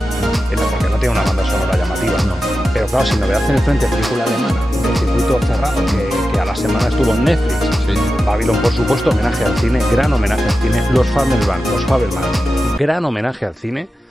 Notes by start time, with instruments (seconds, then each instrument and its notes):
Already playing: detuned saw bass A#1, supersaw synth G#3 A#3 D#4 A#4 F#5, string section G#3 A#3 D#4, analog synth lead F#6
0.11 open hi-hat, shaker
0.23 detuned saw bass A#1, supersaw synth G#3 A#3 D#4 A#4 F5, analog synth lead F6, closed hi-hat, shaker
0.34 kick, clap, closed hi-hat, ride, shaker
0.46 closed hi-hat
0.57 detuned saw bass A#1, supersaw synth G#3 A#3 D#4 A#4 C#5, analog synth lead C#6, open hi-hat, shaker
0.69 closed hi-hat, shaker
0.80 detuned saw bass A#1, supersaw synth F#3 C4 D#4 C5 D#5, string section F#3 C4, analog synth lead D#6, kick, closed hi-hat, ride, shaker
0.92 closed hi-hat
1.03 open hi-hat, shaker
1.15 detuned saw bass A#1, supersaw synth F#3 C4 D#4 C5 F5, analog synth lead F6, closed hi-hat, shaker
1.26 kick, clap, closed hi-hat, ride, shaker
1.38 detuned saw bass A#1, supersaw synth F#3 C4 D#4 C5 F5, analog synth lead F6, closed hi-hat
1.50 open hi-hat, shaker
1.61 closed hi-hat, shaker
1.73 detuned saw bass A#1, supersaw synth F#3 C4 D#4 C5 F#5, analog synth lead F#6, kick, closed hi-hat, ride, shaker
1.84 clap, closed hi-hat
1.96 open hi-hat, shaker
2.07 detuned saw bass A#1, supersaw synth F#3 C4 D#4 C5 F5, analog synth lead F6, closed hi-hat, shaker
2.19 kick, clap, closed hi-hat, ride, shaker
2.30 closed hi-hat
2.42 detuned saw bass A#1, supersaw synth F#3 C4 D#4 C5 D#5, analog synth lead D#6, open hi-hat, shaker
2.53 closed hi-hat, shaker
2.65 detuned saw bass A#1, supersaw synth G#3 C4 F4 C5 F5, string section A#3 F4 G#4, analog synth lead F6, kick, closed hi-hat, ride, shaker
2.77 clap, closed hi-hat
2.88 open hi-hat, shaker
3.00 detuned saw bass A#1, supersaw synth G#3 C4 F4 C5 G#5, analog synth lead G#6, closed hi-hat, shaker
3.11 kick, clap, closed hi-hat, ride, shaker
3.23 detuned saw bass A#1, supersaw synth G#3 C4 F4 C5 G#5, analog synth lead G#6, closed hi-hat
3.34 open hi-hat, shaker
3.46 closed hi-hat, shaker
3.57 detuned saw bass A#1, supersaw synth G#3 C4 F4 C5 A#5, analog synth lead A#6, kick, closed hi-hat, high tom, ride, reverse cymbal, shaker
3.69 closed hi-hat, high tom
3.80 open hi-hat, shaker
3.92 detuned saw bass A#1, supersaw synth G#3 C4 F4 C5 G#5, analog synth lead G#6, closed hi-hat, mid tom, shaker
4.04 clap, closed hi-hat, mid tom, ride, shaker
4.15 closed hi-hat
4.26 supersaw synth G#3 C4 F4 C5 D#5, analog synth lead D#6, mid tom, open hi-hat, shaker
4.38 closed hi-hat, mid tom, shaker
4.50 detuned saw bass A#1, supersaw synth F3 A#3 C#4 A#4 C#5, string section C#4, analog synth lead C#6, kick, closed hi-hat, ride, shaker
4.61 closed hi-hat
4.72 grand piano C#3 F3 A#3 C#4, open hi-hat, shaker
4.84 detuned saw bass A#1, supersaw synth F3 A#3 C#4 A#4 D#5, analog synth lead D#6, closed hi-hat, shaker
4.96 kick, clap, closed hi-hat, ride, shaker
5.07 detuned saw bass A#1, grand piano C#3 F3 A#3 C#4, supersaw synth F3 A#3 C#4 A#4 D#5, analog synth lead D#6, closed hi-hat
5.19 open hi-hat, shaker
5.30 closed hi-hat, shaker
5.41 detuned saw bass A#1, grand piano C#3 F3 A#3 C#4, supersaw synth F3 A#3 C#4 A#4 F5, analog synth lead F6, kick, closed hi-hat, ride, shaker
5.53 clap, closed hi-hat
5.65 open hi-hat, shaker
5.76 detuned saw bass A#1, grand piano C#3 F3 A#3 C#4, supersaw synth F3 A#3 C#4 A#4 D#5, analog synth lead D#6, closed hi-hat, shaker
5.88 kick, clap, closed hi-hat, ride, shaker
5.99 grand piano C#3 F3 A#3 C#4, closed hi-hat
6.11 detuned saw bass A#1, supersaw synth F3 A#3 C#4 A#4 C5, analog synth lead C6, open hi-hat, shaker
6.23 closed hi-hat, shaker
6.34 detuned saw bass A#1, supersaw synth G#3 A#3 D#4 A#4 D#5, string section G#3 D#4, analog synth lead D#6, kick, closed hi-hat, ride, shaker
6.46 clap, closed hi-hat
6.57 grand piano A#2 D#3 G#3 A#3 D#4, open hi-hat, shaker
6.69 detuned saw bass A#1, supersaw synth G#3 A#3 D#4 A#4 F5, analog synth lead F6, closed hi-hat, shaker
6.80 kick, clap, closed hi-hat, ride, shaker
6.91 detuned saw bass A#1, grand piano A#2 D#3 G#3 A#3 D#4, supersaw synth G#3 A#3 D#4 A#4 F5, analog synth lead F6, closed hi-hat
7.03 open hi-hat, shaker
7.15 closed hi-hat, shaker
7.26 detuned saw bass A#1, grand piano A#2 D#3 G#3 A#3 D#4, supersaw synth G#3 A#3 D#4 A#4 F#5, analog synth lead F#6, kick, closed hi-hat, ride, shaker
7.38 closed hi-hat
7.50 open hi-hat, shaker
7.60 detuned saw bass A#1, grand piano A#2 D#3 G#3 A#3 D#4, supersaw synth G#3 A#3 D#4 A#4 F5, analog synth lead F6, closed hi-hat, shaker
7.73 kick, clap, closed hi-hat, ride, shaker
7.84 grand piano A#2 D#3 G#3 A#3 D#4, closed hi-hat
7.96 detuned saw bass A#1, supersaw synth G#3 A#3 D#4 A#4 C#5, analog synth lead C#6, open hi-hat, shaker
8.07 closed hi-hat, shaker
8.19 detuned saw bass A#1, supersaw synth F#3 C4 D#4 C5 D#5, string section F#3 C4, analog synth lead D#6, kick, closed hi-hat, ride, shaker
8.30 closed hi-hat
8.41 grand piano A#2 D#3 F#3 C4 D#4, open hi-hat, shaker
8.53 detuned saw bass A#1, supersaw synth F#3 C4 D#4 C5 F5, analog synth lead F6, shaker
8.65 kick, clap, closed hi-hat, ride, shaker
8.76 detuned saw bass A#1, grand piano A#2 D#3 F#3 C4 D#4, supersaw synth F#3 C4 D#4 C5 F5, analog synth lead F6, closed hi-hat
8.88 open hi-hat, shaker
8.99 shaker
9.10 detuned saw bass A#1, grand piano A#2 D#3 F#3 C4 D#4, supersaw synth F#3 C4 D#4 C5 F#5, analog synth lead F#6, kick, closed hi-hat, ride, shaker
9.23 clap, closed hi-hat
9.34 open hi-hat, shaker
9.45 detuned saw bass A#1, grand piano A#2 D#3 F#3 C4 D#4, supersaw synth F#3 C4 D#4 C5 F5, analog synth lead F6, shaker
9.57 kick, clap, closed hi-hat, ride, shaker
9.68 grand piano A#2 D#3 F#3 C4 D#4, closed hi-hat
9.80 detuned saw bass A#1, supersaw synth F#3 C4 D#4 C5 D#5, analog synth lead D#6, open hi-hat, shaker
9.92 closed hi-hat, shaker
10.03 detuned saw bass A#1, supersaw synth G#3 C4 F4 C5 F5, string section A#3 F4 G#4, analog synth lead F6, kick, closed hi-hat, ride, shaker
10.15 clap, closed hi-hat
10.26 grand piano A#2 F3 G#3 C4 F4, open hi-hat, shaker
10.38 detuned saw bass A#1, supersaw synth G#3 C4 F4 C5 G#5, analog synth lead G#6, shaker
10.50 kick, clap, closed hi-hat, ride, shaker
10.60 detuned saw bass A#1, grand piano A#2 F3 G#3 C4 F4, supersaw synth G#3 C4 F4 C5 G#5, analog synth lead G#6, closed hi-hat
10.73 open hi-hat, shaker
10.84 closed hi-hat, shaker
10.95 detuned saw bass A#1, grand piano A#2 F3 G#3 C4 F4, supersaw synth G#3 C4 F4 C5 A#5, analog synth lead A#6, kick, closed hi-hat, ride, shaker
11.07 closed hi-hat
11.18 grand piano A#2 F3 G#3 C4 F4, open hi-hat, shaker
11.30 detuned saw bass A#1, supersaw synth G#3 C4 F4 C5 G#5, analog synth lead G#6, closed hi-hat, shaker
11.42 kick, clap, closed hi-hat, ride, shaker
11.53 grand piano A#2 F3 G#3 C4 F4, closed hi-hat
11.64 detuned saw bass A#1, grand piano A#2 F3 G#3 C4 F4, supersaw synth G#3 C4 F4 C5 D#5, analog synth lead D#6, open hi-hat, shaker
11.77 closed hi-hat, shaker
11.88 detuned saw bass A#1, supersaw synth F3 A#3 C#4 A#4 C#5, string section C#4, analog synth lead C#6, kick, closed hi-hat, ride, shaker
12.00 closed hi-hat
12.10 grand piano C#3 F3 A#3 C#4, open hi-hat, shaker
12.23 detuned saw bass A#1, supersaw synth F3 A#3 C#4 A#4 D#5, analog synth lead D#6, closed hi-hat, shaker
12.34 kick, clap, closed hi-hat, ride, shaker
12.45 detuned saw bass A#1, grand piano C#3 F3 A#3 C#4, supersaw synth F3 A#3 C#4 A#4 D#5, analog synth lead D#6, closed hi-hat
12.57 open hi-hat, shaker
12.69 shaker